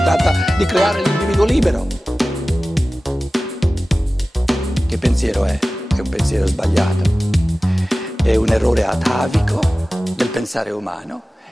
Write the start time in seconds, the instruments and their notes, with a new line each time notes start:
Already playing: analog synth bass F2, analog polysynth F5
0.06 closed hi-hat, shaker
0.19 analog synth bass F#2, analog polysynth F#5, kick, open hi-hat, shaker
0.35 closed hi-hat, shaker
0.48 analog synth bass E2, analog polysynth E5, kick, closed hi-hat, shaker
0.63 shaker
0.76 analog synth bass F2, horn section F3 E4 A4, analog polysynth C5, closed hi-hat, shaker
0.92 closed hi-hat, shaker
1.05 analog synth bass D3, horn section F3 E4 A4, snare, closed hi-hat, shaker
1.20 analog synth bass D2, closed hi-hat, shaker
1.34 kick, closed hi-hat, shaker
1.49 analog synth bass F1, kick, closed hi-hat, shaker
1.62 analog synth bass F#1, kick, closed hi-hat, shaker
1.78 shaker
1.91 closed hi-hat, shaker
2.06 analog synth bass B1, closed hi-hat, shaker
2.19 analog synth bass C#2, snare, closed hi-hat, shaker
2.35 shaker
2.48 analog synth bass E2, kick, closed hi-hat, shaker
2.63 closed hi-hat, shaker
2.77 analog synth bass B1, kick, closed hi-hat, shaker
2.92 closed hi-hat, shaker
3.06 analog synth bass C#2, closed hi-hat, shaker
3.21 closed hi-hat, shaker
3.34 snare, closed hi-hat, shaker
3.49 shaker
3.62 analog synth bass F1, kick, closed hi-hat
3.77 closed hi-hat, shaker
3.91 analog synth bass F#1, kick, closed hi-hat, shaker
4.06 shaker
4.19 closed hi-hat, shaker
4.35 analog synth bass B1, closed hi-hat, shaker
4.48 analog synth bass C#2, snare, closed hi-hat, shaker
4.63 shaker
4.76 analog synth bass E2, kick, closed hi-hat, shaker
4.92 closed hi-hat, shaker
5.05 analog synth bass B1, kick, closed hi-hat, shaker
5.20 closed hi-hat, shaker
5.34 analog synth bass C#2, closed hi-hat, shaker
5.49 closed hi-hat, shaker
5.62 snare, closed hi-hat, shaker
5.78 shaker
5.91 analog synth bass C2, kick, closed hi-hat
6.06 closed hi-hat, shaker
6.19 analog synth bass C#2, kick, closed hi-hat, shaker
6.35 shaker
6.48 closed hi-hat, shaker
6.63 analog synth bass E2, closed hi-hat, shaker
6.76 analog synth bass F#2, snare, closed hi-hat, shaker
6.92 shaker
7.05 analog synth bass G#2, kick, closed hi-hat, shaker
7.20 closed hi-hat, shaker
7.34 analog synth bass E2, kick, closed hi-hat, shaker
7.49 closed hi-hat, shaker
7.62 analog synth bass F#2, closed hi-hat, shaker
7.78 closed hi-hat, shaker
7.91 snare, closed hi-hat, shaker
8.06 shaker
8.19 analog synth bass C2, kick, closed hi-hat
8.34 closed hi-hat, shaker
8.48 analog synth bass C#2, kick, closed hi-hat, shaker
8.63 shaker
8.76 closed hi-hat, shaker
8.92 analog synth bass E2, closed hi-hat, shaker
9.05 analog synth bass F#2, snare, closed hi-hat, shaker
9.21 closed hi-hat, shaker
9.34 analog synth bass G#2, kick, closed hi-hat, shaker
9.49 closed hi-hat, shaker
9.63 analog synth bass E2, kick, closed hi-hat, shaker
9.78 shaker
9.91 analog synth bass F#2, closed hi-hat, shaker
10.07 closed hi-hat, shaker
10.19 snare, closed hi-hat, shaker
10.35 closed hi-hat, shaker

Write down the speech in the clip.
tratta di creare l'individuo libero. Che pensiero è? È un pensiero sbagliato, è un errore atavico del pensare umano